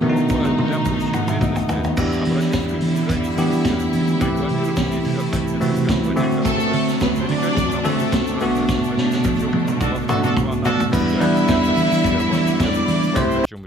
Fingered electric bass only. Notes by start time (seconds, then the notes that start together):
0.02 B2
0.30 B1
0.58 B2
0.86 B1
1.14 B2
1.41 B1
1.70 D#2
1.97 E2
2.26 E3
2.54 E2
2.82 E3
3.09 E2
3.38 E3
3.52 E3
3.65 E2
3.94 E3
4.21 C2
4.50 C3
4.77 C2
5.05 C3
5.33 C2
5.61 C3
5.76 C3
5.89 C2
6.17 D3
6.73 D3
7.01 D2
7.29 D3
7.57 D2
7.86 D3
8.00 D3
8.13 D2
8.42 B1
8.97 B2
9.25 B1
9.53 B2
9.81 B1
10.09 B2
10.24 B2
10.36 B1
10.65 B2
10.93 E2
11.21 E3
11.49 E2
11.77 E3
11.92 E3
12.04 E2
12.32 E3
12.60 E2
12.88 E3
13.16 C2